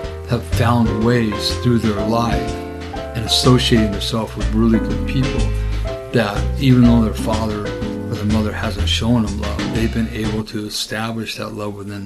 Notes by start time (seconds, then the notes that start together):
Already playing: G4 A#4 E5
0.03 E2, brush sweep, kick, snare
0.51 G2 D5, kick, snare, hi-hat pedal
0.84 G3 C#4 F4 G4 A#4 C5, kick, snare
1.01 D#2, brush sweep, kick, snare
1.32 F4 G4 C5, snare
1.50 F2, kick, snare, hi-hat pedal
1.83 snare
1.97 D2 E3 G#3 B3 D#4 A4 C5 E5, brush sweep, kick, snare
2.29 A3 C4 F4 A4 F5, kick, crash
2.33 D4 C5
2.47 E2, hi-hat pedal
2.81 snare
2.93 D2 C5 E5 G5, brush sweep, kick, snare
3.26 C5 F5
3.30 A4
3.44 C2, kick, snare, hi-hat pedal
3.60 snare
3.76 A4 E5, snare
3.92 B1, brush sweep, kick, snare
4.40 A1 D5, kick, snare, hi-hat pedal
4.74 G#3 B3 C4 D4 G#4 B4
4.89 E1, brush sweep, kick, snare
5.22 G#4 C5, snare, ride
5.38 G#1, hi-hat pedal
5.72 snare
5.85 A1 G4 C5 E5, brush sweep, kick, snare
6.19 B4 C5 G5
6.35 B1, kick, snare, hi-hat pedal
6.70 snare
6.83 C2 G4 C5 E5, brush sweep, kick, snare
7.18 G3 B3 C4 D4
7.32 E2, kick, snare, hi-hat pedal
7.48 C2, snare
7.64 A1 D4 F4 B4, snare
7.81 G2 F3 G#3 B3 D4, brush sweep, kick, snare
8.14 snare
8.29 F2, kick, snare, hi-hat pedal
8.63 snare
8.78 E2, brush sweep, kick, snare
9.27 D2, hi-hat pedal
9.43 snare
9.59 C2 E3 G3 B3 D4, muted upright bass stroke, snare
9.75 C2, brush sweep, kick, snare, crash
10.24 B1 A4, kick, snare, hi-hat pedal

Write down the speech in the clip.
have found ways through their life and associating themselves with really good people that even though their father or their mother hasn't shown them love, they've been able to establish that love within